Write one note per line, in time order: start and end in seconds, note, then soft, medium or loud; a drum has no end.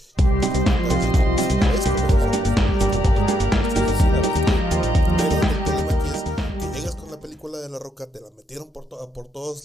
0.18 0.27 C2 loud
0.18 0.45 G3 medium
0.18 7.77 G4 medium
0.18 0.45 G4 loud
0.18 2.07 C5 medium
0.18 2.07 D#5 medium
0.18 2.07 C6 medium
0.18 kick loud
0.18 closed hi-hat medium
0.18 cabasa soft
0.31 0.39 C2 medium
0.42 0.55 C3 medium
0.42 0.55 G3 medium
0.42 0.55 C4 medium
0.42 0.55 D#4 medium
0.42 0.55 G4 loud
0.42 closed hi-hat medium
0.42 cabasa medium
0.54 0.63 C2 medium
0.54 0.72 G3 medium
0.54 0.72 G4 medium
0.54 closed hi-hat medium
0.54 cabasa soft
0.66 0.75 C2 loud
0.66 kick loud
0.66 snare loud
0.66 closed hi-hat medium
0.66 cabasa soft
0.78 1.13 F3 medium
0.78 1.13 F4 loud
0.90 0.98 C2 medium
0.90 1.35 C3 medium
0.90 1.35 G3 medium
0.90 1.35 C4 medium
0.90 1.35 D#4 medium
0.90 1.35 G4 medium
0.90 closed hi-hat medium
0.90 cabasa medium
1.02 1.10 A#1 medium
1.02 closed hi-hat medium
1.02 cabasa soft
1.14 1.22 C2 loud
1.14 kick loud
1.14 closed hi-hat medium
1.14 cabasa soft
1.26 1.34 C2 medium
1.26 1.43 F3 medium
1.26 1.43 F4 medium
1.38 1.50 C3 medium
1.38 1.50 G3 medium
1.38 1.50 C4 medium
1.38 1.50 D#4 medium
1.38 1.50 G4 loud
1.38 closed hi-hat medium
1.38 cabasa medium
1.50 1.58 C2 medium
1.50 1.67 G3 medium
1.50 1.67 G4 medium
1.50 closed hi-hat medium
1.50 cabasa soft
1.62 1.70 C2 loud
1.62 kick loud
1.62 snare loud
1.62 closed hi-hat medium
1.62 cabasa soft
1.74 2.00 G3 medium
1.74 2.00 G4 loud
1.74 closed hi-hat soft
1.85 1.94 C2 medium
1.85 2.30 G2 loud
1.85 2.30 G3 medium
1.85 2.30 A#3 medium
1.85 2.30 D4 medium
1.85 2.30 G4 loud
1.85 closed hi-hat medium
1.85 cabasa medium
1.97 2.06 C2 medium
1.97 closed hi-hat medium
1.97 cabasa soft
2.09 2.18 G1 loud
2.09 2.35 A#3 medium
2.09 7.77 A#4 medium
2.09 2.35 A#4 loud
2.09 3.98 D5 medium
2.09 7.77 A#5 medium
2.09 kick loud
2.09 closed hi-hat medium
2.09 cabasa soft
2.21 2.30 G1 medium
2.33 2.45 G2 loud
2.33 2.45 G3 medium
2.33 2.45 A#3 medium
2.33 2.45 D4 medium
2.33 2.45 G4 loud
2.33 closed hi-hat medium
2.33 cabasa medium
2.45 2.53 G1 medium
2.45 2.62 A#3 medium
2.45 2.62 A#4 medium
2.45 closed hi-hat medium
2.45 cabasa soft
2.57 2.65 G1 loud
2.57 kick loud
2.57 snare loud
2.57 closed hi-hat medium
2.57 cabasa soft
2.69 3.03 G3 medium
2.69 3.03 G4 loud
2.69 kick medium
2.81 2.89 G1 medium
2.81 3.25 G2 medium
2.81 3.25 G3 medium
2.81 3.25 A#3 medium
2.81 3.25 D4 medium
2.81 3.25 G4 medium
2.81 closed hi-hat medium
2.81 cabasa medium
2.92 3.01 F1 medium
2.92 closed hi-hat medium
2.92 cabasa soft
3.04 3.13 G1 loud
3.04 kick loud
3.04 closed hi-hat medium
3.04 cabasa soft
3.16 3.25 G1 medium
3.16 3.34 G#3 medium
3.16 3.34 G#4 medium
3.16 closed hi-hat soft
3.28 3.40 G2 loud
3.28 3.40 G3 medium
3.28 3.40 A#3 medium
3.28 3.40 D4 medium
3.28 3.40 G4 loud
3.28 closed hi-hat medium
3.28 cabasa medium
3.40 3.48 G1 medium
3.40 3.58 A#3 medium
3.40 3.58 A#4 medium
3.40 closed hi-hat medium
3.40 cabasa soft
3.52 3.61 G1 loud
3.52 kick loud
3.52 snare loud
3.52 closed hi-hat medium
3.52 cabasa soft
3.64 3.90 A#3 medium
3.64 3.90 A#4 loud
3.64 closed hi-hat soft
3.76 3.84 G1 loud
3.76 4.21 G3 loud
3.76 4.21 A#3 medium
3.76 4.21 D#4 medium
3.76 4.21 G4 loud
3.76 closed hi-hat medium
3.76 cabasa medium
3.88 3.96 G1 medium
3.88 closed hi-hat medium
3.88 cabasa soft
4.00 4.08 D#2 loud
4.00 4.26 G3 medium
4.00 4.26 G4 loud
4.00 7.77 D#5 medium
4.00 kick loud
4.00 closed hi-hat medium
4.00 cabasa soft
4.12 4.20 D#2 medium
4.24 4.36 G3 medium
4.24 4.36 A#3 medium
4.24 4.36 D#4 medium
4.24 4.36 G4 loud
4.24 closed hi-hat medium
4.24 cabasa medium
4.35 4.44 D#2 medium
4.35 4.53 G3 medium
4.35 4.53 G4 medium
4.35 closed hi-hat medium
4.35 cabasa soft
4.47 4.56 D#2 loud
4.47 kick loud
4.47 snare loud
4.47 closed hi-hat medium
4.47 cabasa soft
4.59 4.94 F3 medium
4.59 4.94 F4 loud
4.71 4.79 D#2 medium
4.71 5.16 G3 medium
4.71 5.16 A#3 medium
4.71 5.16 D#4 medium
4.71 5.16 G4 medium
4.71 closed hi-hat medium
4.71 cabasa medium
4.83 4.91 A#1 medium
4.83 closed hi-hat medium
4.83 cabasa soft
4.95 5.03 D#2 loud
4.95 kick loud
4.95 closed hi-hat medium
4.95 cabasa soft
5.07 5.15 D#2 medium
5.07 5.24 F3 medium
5.07 5.24 F4 medium
5.19 5.31 G3 loud
5.19 5.31 A#3 medium
5.19 5.31 D#4 medium
5.19 5.31 G4 loud
5.19 closed hi-hat medium
5.19 cabasa medium
5.30 5.39 D#2 medium
5.30 5.48 G3 medium
5.30 5.48 G4 medium
5.30 closed hi-hat medium
5.30 cabasa soft
5.42 5.51 D#2 loud
5.42 kick loud
5.42 snare loud
5.42 closed hi-hat medium
5.42 cabasa soft
5.54 5.80 G3 medium
5.54 5.80 G4 loud
5.54 closed hi-hat soft
5.66 5.75 D#2 loud
5.66 6.11 G3 loud
5.66 6.11 A#3 medium
5.66 6.11 D#4 medium
5.66 6.11 G4 loud
5.66 closed hi-hat medium
5.66 cabasa medium
5.78 5.87 D#2 medium
5.78 closed hi-hat medium
5.78 cabasa soft
5.90 5.99 D#2 loud
5.90 6.16 A#3 medium
5.90 6.16 A#4 loud
5.90 kick loud
5.90 closed hi-hat medium
5.90 cabasa soft
6.02 6.11 D#2 medium
6.14 6.26 G3 loud
6.14 6.26 A#3 medium
6.14 6.26 D#4 medium
6.14 6.26 G4 loud
6.14 closed hi-hat medium
6.14 cabasa medium
6.26 6.34 D#2 medium
6.26 6.43 A#3 medium
6.26 6.43 A#4 medium
6.26 closed hi-hat medium
6.26 cabasa soft
6.38 6.46 D#2 loud
6.38 kick loud
6.38 snare loud
6.38 closed hi-hat medium
6.38 cabasa soft
6.49 6.84 G3 medium
6.49 6.84 G4 loud
6.49 kick medium
6.61 6.70 D#2 medium
6.61 7.06 G3 medium
6.61 7.06 A#3 medium
6.61 7.06 D#4 medium
6.61 7.06 G4 medium
6.61 closed hi-hat medium
6.61 cabasa medium
6.73 6.82 A#1 medium
6.73 closed hi-hat medium
6.73 cabasa soft
6.85 6.94 D#2 loud
6.85 kick loud
6.85 closed hi-hat medium
6.85 cabasa soft
6.97 7.06 D#2 medium
6.97 7.14 G#3 medium
6.97 7.14 G#4 medium
6.97 closed hi-hat soft
7.09 7.54 G3 loud
7.09 7.54 A#3 medium
7.09 7.54 D#4 medium
7.09 7.54 G4 loud
7.09 closed hi-hat medium
7.09 cabasa medium
7.21 7.29 A#1 medium
7.21 7.38 C4 medium
7.21 7.38 C5 medium
7.21 closed hi-hat medium
7.21 cabasa soft
7.33 7.41 D#2 loud
7.33 kick loud
7.33 snare loud
7.33 closed hi-hat medium
7.33 cabasa soft
7.44 7.71 D4 medium
7.44 7.71 D5 loud
7.44 closed hi-hat soft
7.57 7.65 D#2 loud
7.57 7.79 G3 medium
7.57 7.79 A#3 medium
7.57 7.79 D#4 medium
7.57 7.79 G4 medium
7.57 closed hi-hat medium
7.57 cabasa medium
7.69 7.77 D#2 medium
7.69 closed hi-hat medium
7.69 cabasa soft